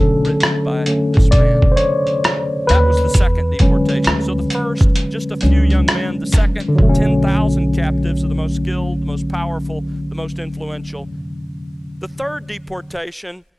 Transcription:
0.00 0.26 B1 medium
0.00 0.84 D3 medium
0.00 3.16 F#3 medium
0.00 0.84 A3 medium
0.00 0.84 C#4 medium
0.00 3.17 D4 medium
0.00 1.38 A4 loud
0.25 closed hi-hat soft
0.40 cross-stick loud
0.40 closed hi-hat medium
0.86 1.29 D3 soft
0.86 1.29 A3 soft
0.86 1.29 C#4 soft
0.86 closed hi-hat medium
1.14 1.31 A1 medium
1.14 kick loud
1.14 closed hi-hat soft
1.31 1.70 B1 medium
1.31 1.73 D5 medium
1.31 kick medium
1.31 closed hi-hat medium
1.62 kick medium
1.72 1.78 C5 medium
1.76 2.71 C#5 medium
1.76 closed hi-hat medium
2.07 closed hi-hat soft
2.24 cross-stick loud
2.24 closed hi-hat medium
2.67 3.07 D#2 medium
2.67 5.37 B4 medium
2.67 cross-stick soft
2.67 closed hi-hat medium
2.97 closed hi-hat soft
3.14 3.52 E2 medium
3.14 kick loud
3.14 closed hi-hat medium
3.59 3.83 E2 medium
3.59 4.25 D3 medium
3.59 4.25 F#3 soft
3.59 4.25 G#3 medium
3.59 4.25 C#4 medium
3.59 kick medium
3.59 closed hi-hat medium
3.89 closed hi-hat soft
4.04 4.43 D2 medium
4.04 cross-stick medium
4.04 closed hi-hat medium
4.50 closed hi-hat medium
4.78 kick medium
4.78 closed hi-hat soft
4.96 closed hi-hat medium
5.41 5.80 C#2 medium
5.41 5.84 F#3 soft
5.41 5.84 G#3 soft
5.41 5.84 C#4 soft
5.41 5.84 D4 soft
5.41 closed hi-hat medium
5.70 closed hi-hat soft
5.88 cross-stick loud
5.88 closed hi-hat medium
6.33 kick medium
6.33 cross-stick soft
6.33 closed hi-hat medium
6.60 closed hi-hat soft
6.68 10.94 D3 medium
6.75 11.04 B1 medium
6.75 11.01 F#3 medium
6.75 kick medium
6.82 11.08 A3 medium
6.89 11.14 C#4 medium

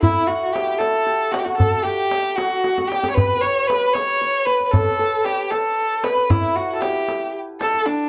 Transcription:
0.00 0.28 E4 medium
0.00 0.20 E4 medium
0.00 0.28 F#4 medium
0.00 0.79 A4 medium
0.00 0.32 B4 medium
0.00 tombak dum medium
0.21 3.69 E4 soft
0.27 0.54 F#4 medium
0.27 1.12 F#4 medium
0.53 0.80 G4 medium
0.53 tombak tek medium
0.79 1.33 A4 medium
0.79 1.57 A4 medium
0.79 tombak tek medium
1.06 1.37 G4 medium
1.31 1.45 F#4 medium
1.31 1.40 F#4 medium
1.31 tombak tek medium
1.39 1.46 G4 medium
1.44 1.57 F#4 medium
1.44 1.90 F#4 medium
1.44 tombak ka soft
1.58 4.50 A4 medium
1.58 1.85 A4 medium
1.58 tombak dum medium
1.83 2.37 G4 medium
1.83 2.43 G4 medium
2.11 tombak tek medium
2.36 2.89 F#4 medium
2.36 2.64 F#4 medium
2.36 tombak tek medium
2.64 2.97 F#4 medium
2.64 tombak tek medium
2.78 tombak ka medium
2.88 3.09 G4 medium
2.88 6.05 G4 medium
2.88 tombak tek medium
3.04 tombak ka medium
3.10 3.16 C#5 medium
3.15 3.43 B4 medium
3.15 3.36 B4 medium
3.15 tombak dum medium
3.37 4.46 B4 medium
3.41 3.69 C#5 medium
3.41 3.95 C#5 medium
3.68 3.95 B4 loud
3.68 tombak tek medium
3.93 4.47 C#5 loud
3.93 4.21 C#5 medium
3.93 tombak tek medium
4.21 6.77 C#5 medium
4.46 4.65 B4 loud
4.46 6.04 B4 medium
4.60 tombak ka soft
4.66 4.73 B4 medium
4.71 5.26 A4 medium
4.71 4.99 A4 medium
4.71 tombak dum medium
4.99 5.51 A4 medium
5.25 5.52 G4 medium
5.25 tombak tek medium
5.50 6.05 A4 medium
5.50 7.61 A4 medium
5.50 tombak tek medium
6.03 6.32 B4 medium
6.03 8.08 B4 medium
6.03 tombak tek medium
6.17 tombak ka soft
6.30 8.08 E4 medium
6.30 6.57 E4 medium
6.30 tombak dum medium
6.56 6.74 F#4 medium
6.56 6.88 F#4 medium
6.75 6.83 A4 medium
6.81 7.34 G4 medium
6.81 8.08 G4 medium
6.81 tombak tek medium
7.09 tombak tek medium
7.61 7.88 A4 loud
7.61 8.08 A4 medium
7.61 tombak tek medium
7.74 tombak ka soft
7.87 8.08 D4 medium

